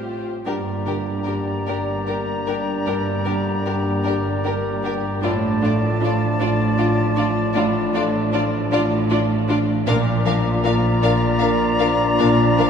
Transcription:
Already playing: A2 C4 F4 G4 C5
0.46 G1 G2 A#3 D4 G4 A#4 D5 A#5
0.87 D3 D4 G4 A#4
1.26 D4 G4 A#4
1.67 G1 G2 D4 G4 A#4 D5
2.08 D4 G4 A#4
2.47 D4 G4 A#4
2.86 G1 G2 D4 G4 A#4
3.25 D3 D4 G4 A#4
3.66 D4 G4 A#4
4.05 G1 G2 D4 G4 A#4 D5
4.44 D4 G4 A#4
4.83 D4 G4 A#4
5.22 A1 A2 F3 D4 F4 D5 A5
5.61 A3 D4 F4 D5
6.01 D4 F4 D5
6.40 A1 A2 D4 F4 D5
6.78 D4 F4 D5
7.16 D4 F4 D5
7.54 A1 A2 D4 F4 D5
7.94 A3 D4 F4 D5
8.33 D4 F4 D5
8.72 A1 A2 D4 F4 D5
9.10 D4 F4 D5
9.49 D4 F4 D5
9.87 A#1 A#2 F3 D4 F4 A#4 D5 F5 A#5
10.26 F3 D4 A#4 F5
10.64 D4 F4 A#4 F5
11.02 A#1 A#2 D4 A#4 D5 F5
11.41 D4 A#4 F5
11.79 D4 F4 A#4 F5
12.19 A#1 A#2 D4 A#4 F5
12.58 F3 D4 A#4 F5

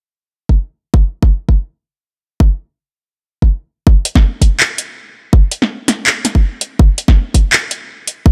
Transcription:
0.49 kick
0.94 kick
1.23 kick
1.49 kick
2.40 kick
3.42 kick
3.87 kick
4.05 closed hi-hat
4.15 kick, snare
4.42 kick, closed hi-hat
4.60 clap
4.78 closed hi-hat
5.33 kick
5.51 closed hi-hat
5.62 snare
5.88 snare, closed hi-hat
6.07 clap
6.25 snare, closed hi-hat
6.35 kick
6.61 closed hi-hat
6.79 kick
6.98 closed hi-hat
7.08 kick, snare
7.34 kick, closed hi-hat
7.53 clap
7.71 closed hi-hat
8.07 closed hi-hat
8.26 kick

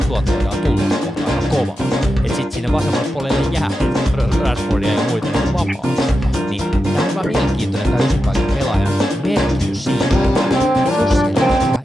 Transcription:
0.01 C2 G3, kick, closed hi-hat, shekere
0.15 kick, closed hi-hat, high conga
0.26 F3 G3 D4 F4 A#4, kick, snare, closed hi-hat, high conga, shekere
0.40 kick, closed hi-hat, shekere
0.51 E3 G3 D4 F4 A#4, closed hi-hat, shekere
0.65 G2 D4 F4 A#4, kick, closed hi-hat
0.76 G3 D4 F4, snare, open hi-hat, high conga, low conga, shekere
0.90 snare, closed hi-hat, shekere
1.01 E3, closed hi-hat, shekere
1.16 D3, snare, high conga
1.26 C2 G3 D4 F4 A#4, snare, closed hi-hat, shekere
1.40 E3, snare, shekere
1.52 G2, snare, closed hi-hat, high conga, shekere
1.65 closed hi-hat
1.76 C3 F3 G3 D4 F4, open hi-hat, low conga, shekere
1.81 A#4
1.90 C3, snare, closed hi-hat, high conga, shekere
2.02 C2 G3, kick, closed hi-hat, shekere
2.17 kick
2.27 F3 G3 D4 F4 A#4, snare, closed hi-hat, high conga, shekere
2.41 shekere
2.53 E3, closed hi-hat, shekere
2.67 G2 D4 F4 A#4, kick, closed hi-hat
2.78 G3 D4 F4 A#4, open hi-hat, high conga, low conga, shekere
2.92 snare, closed hi-hat, shekere
3.04 E3, closed hi-hat, shekere
3.20 muted clean electric guitar stroke, high conga
3.29 C2 G3 D4 F4 A#4, snare, closed hi-hat, shekere
3.43 E3, closed hi-hat, shekere
3.55 G2, closed hi-hat, high conga, shekere
3.69 snare, closed hi-hat
3.80 C3 F3 G3 D4 F4 A#4, kick, closed hi-hat, low conga, shekere
3.95 C3, snare, high conga, shekere
4.05 C2 G3, kick, closed hi-hat, shekere
4.20 kick, closed hi-hat, high conga
4.31 F3 G3 D4 F4 A#4, kick, closed hi-hat, high conga, shekere
4.45 kick, closed hi-hat, shekere
4.56 G3 D4 F4 A#4, closed hi-hat, shekere
4.71 G2, kick, closed hi-hat
4.83 G3 D4 F4 A#4, snare, open hi-hat, high conga, low conga, shekere
4.96 snare, closed hi-hat, shekere
5.08 E3, closed hi-hat, shekere
5.22 D3, snare, high conga
5.33 C2 G3 D4 F4 A#4, snare, closed hi-hat, shekere
5.45 E3, shekere
5.58 G2, closed hi-hat, high conga, shekere
5.72 closed hi-hat
5.83 C3 F3 D4 F4 A#4, muted clean electric guitar stroke, open hi-hat, low conga, shekere
5.96 C3, snare, closed hi-hat, shekere
6.08 C2 G3, kick, closed hi-hat, shekere
6.22 kick
6.33 F3 G3 D4 F4 A#4, closed hi-hat, high conga, shekere
6.48 shekere
6.58 E3 G3 D4 F4 A#4, closed hi-hat, shekere
6.73 G2, kick, closed hi-hat
6.84 G3 D4 F4 A#4, open hi-hat, high conga, low conga, shekere
6.97 snare, closed hi-hat, shekere
7.09 E3, closed hi-hat, shekere
7.23 D3, high conga
7.34 C2 G3 D4 F4 A#4, snare, closed hi-hat, shekere
7.48 E3, closed hi-hat, shekere
7.59 G2, closed hi-hat, high conga, shekere
7.73 snare, closed hi-hat, high conga
7.84 C3 F3 G3 D4 F4 A#4, kick, closed hi-hat, low conga, shekere
7.98 C3, snare, low conga, shekere
8.09 C2 G3, kick, closed hi-hat, shekere
8.24 kick, closed hi-hat, high conga
8.34 F3 G3 D4 F4 A#4, kick, snare, closed hi-hat, high conga, shekere
8.48 kick, snare, closed hi-hat, shekere
8.60 E3, snare, closed hi-hat, shekere
8.74 G2 D4 F4 A#4, kick, closed hi-hat
8.85 G3 D4 F4 A#4, open hi-hat, high conga, low conga, shekere
8.99 snare, closed hi-hat, shekere
9.10 E3, closed hi-hat, shekere
9.24 D3, high conga
9.35 C2 G3 D4 F4 A#4, snare, closed hi-hat, high conga, shekere
9.49 E3, high conga, shekere
9.60 G2, closed hi-hat, low conga, shekere
9.75 closed hi-hat, low conga
9.86 C3 F3 G3 D4 F4 A#4, open hi-hat, low conga, shekere
10.00 C3, snare, closed hi-hat, low conga, shekere
10.10 A#2 C3 D3 F3 G3 D4 F4 A#4, kick, crash, high conga, low conga, shekere
10.24 kick, closed hi-hat
10.35 E3 G3 D4 F4 A#4, snare, closed hi-hat, shekere
10.51 C3 C4, snare, high conga
10.60 D3, closed hi-hat, shekere
10.74 C3, snare, closed hi-hat, high conga
10.85 A#2 D3 E3 F3 G3 D4 F4 A#4, muted fingered electric bass stroke, open hi-hat, shekere
10.90 D4
10.99 G2 D4 F4 A#4, closed hi-hat
11.10 A#2 D3 F3 G3, kick, closed hi-hat, shekere
11.15 D4
11.24 closed hi-hat
11.35 C3 G3 D4 F4 A#4, muted clean electric guitar stroke, snare, closed hi-hat, high conga, shekere
11.40 C4
11.49 kick, snare, closed hi-hat
11.60 C3 E3, snare, closed hi-hat, high conga, shekere

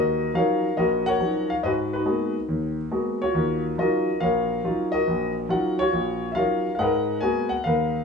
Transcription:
Already playing: D#2 F#4 A#4 D#5
0.34 F3 F#3 C#4 D#4 A#4 C#5 F5
0.77 A#1 F#4 A#4 D#5
1.06 A#4 C#5 F#5
1.20 F3 F#3 C#4 D#4
1.50 F5
1.63 G#2 F#4 B4 D#5
1.93 D#4 F#4 B4
2.06 G#3 A#3 B3 F#4
2.48 D#2
2.91 G#3 A#3 B3 F#4
3.22 F4 F#4 C#5
3.35 D#2 D#3
3.78 F#3 C#4 D#4 F4 F#4 A#4 D#5
4.20 A#1 A#4 C#5 F5
4.64 F#3 C#4 D#4 F4
4.92 F#4 A#4 D#5
5.07 A#1
5.49 F#3 C#4 D#4 F4 F#5
5.79 F4 F#4 C#5
5.92 A#1
6.32 F#3 C#4 D#4 F4 E5 F5
6.38 A#4 C#5
6.75 G#2 F5 F#5
6.79 G#3 A#4 B4
7.21 G#3 A#3 B3 F#4 G#5
7.49 F#5
7.64 D#2 A#4 B4 F5

